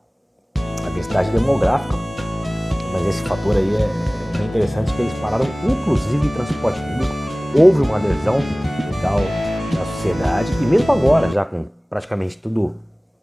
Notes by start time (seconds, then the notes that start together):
0.56 A1 A2 E3 B3 C#4 E4 C#5, kick, closed hi-hat
0.83 E3 B3 C#4 E4, closed hi-hat
0.95 B3 C#4 E4 B4
1.09 A1 A2 E3 B3 C#4 E4 A4, cross-stick, closed hi-hat
1.36 A1 E3 B3 C#4 E4 C#5, kick, closed hi-hat
1.50 B3 C#4 E4
1.64 A1, kick, closed hi-hat
1.77 B3 C#4 E4
1.90 E3 B3 C#4 E4 C#5, kick, closed hi-hat
2.17 A1 A2 E3 B3 C#4 E4, cross-stick, closed hi-hat
2.44 A1 E3 B3 C#4 E4 E5, closed hi-hat
2.71 A1 A2 E3 B3 C#4 E4 C#5, kick, closed hi-hat
2.98 A1 E3 B3 C#4 E4, closed hi-hat
3.12 B3 C#4 E4
3.25 A1 A2 E3 B3 C#4 E4 B4, cross-stick, closed hi-hat
3.51 A1 E3 B3 C#4 E4, kick, closed hi-hat
3.66 B3 C#4 E4
3.79 A1 B4, kick, closed hi-hat
3.93 B3 C#4 E4
4.05 A1 E3 B3 C#4 E4, kick, closed hi-hat
4.32 A1 A2 E3 B3 C#4 E4, cross-stick, closed hi-hat
4.60 C#2 E3 B3 C#4 E4, closed hi-hat
4.87 D2 D3 A3 D4 F#4 C#5, kick, closed hi-hat
5.13 D3 A3 D4 F#4, closed hi-hat
5.27 A3 D4 F#4 B4
5.39 D2 D3 A3 D4 F#4 A4, snare, closed hi-hat
5.68 D2 D3 A3 D4 F#4 C#5, kick, closed hi-hat
5.81 A3 D4 F#4
5.95 D2, kick, closed hi-hat
6.08 A3 D4 F#4
6.21 D3 A3 D4 F#4 D5, kick, closed hi-hat
6.48 D2 D3 A3 D4 F#4, snare, closed hi-hat
6.75 D2 D3 A3 D4 F#4 F#5, closed hi-hat
7.01 D2 D3 A3 D4 F#4 D5, kick, closed hi-hat
7.28 D2 D3 A3 D4 F#4 C#5, closed hi-hat
7.41 A3 D4 F#4
7.55 D2 D3 A3 D4 F#4 B4, snare, closed hi-hat
7.82 D2 D3 A3 D4 F#4 A4, kick, closed hi-hat
7.96 A3 D4 F#4
8.10 D2, kick, snare
8.23 A3 D4 F#4, high tom
8.34 D2 D3 A3 G#4
8.39 D4 F#4, snare
8.50 mid tom
8.63 D2 D3 A3 D4 F#4 F#5, mid tom
8.79 snare
8.91 G#1 D3 A3 D4 F#4 D5, floor tom
9.04 floor tom
9.17 A1 A2 E3 A3 B3 C#4 E4 E5, kick, crash
9.45 A1, closed hi-hat
9.57 B3 C#4 E4 C#5
9.71 A1 A2 E3 B3 C#4 E4 C#5, snare, closed hi-hat
9.98 A1 E3 B3 C#4 E4, closed hi-hat
10.12 B4
10.24 A1 B4, kick, closed hi-hat
10.37 B3 C#4 E4
10.51 A1 E3 B3 C#4 E4, kick, closed hi-hat
10.67 snare
10.78 E1 A2 E3 B3 C#4 E4 E5, snare, closed hi-hat
10.93 B3 C#4 E4
11.06 A1 C#5, kick, closed hi-hat
11.20 B3 C#4 E4